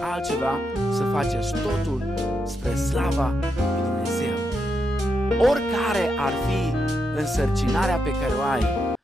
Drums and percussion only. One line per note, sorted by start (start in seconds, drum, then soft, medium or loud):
0.29 closed hi-hat soft
0.76 kick soft
0.76 open hi-hat soft
1.23 closed hi-hat soft
1.55 snare soft
1.55 open hi-hat soft
1.70 kick soft
1.70 open hi-hat soft
2.17 closed hi-hat soft
2.49 open hi-hat soft
2.64 kick soft
2.64 open hi-hat soft
3.11 closed hi-hat soft
3.43 open hi-hat soft
3.58 kick soft
3.58 open hi-hat soft
4.05 closed hi-hat soft
4.37 open hi-hat soft
4.52 kick soft
4.52 open hi-hat soft
4.99 closed hi-hat soft
5.46 kick soft
5.46 open hi-hat soft
5.94 closed hi-hat soft
6.26 snare soft
6.41 kick soft
6.41 open hi-hat soft
6.88 closed hi-hat soft
7.20 open hi-hat soft
7.35 kick soft
7.35 open hi-hat soft
7.67 snare medium
7.82 closed hi-hat soft
8.14 open hi-hat soft
8.29 kick soft
8.29 open hi-hat soft
8.61 kick medium
8.61 ride medium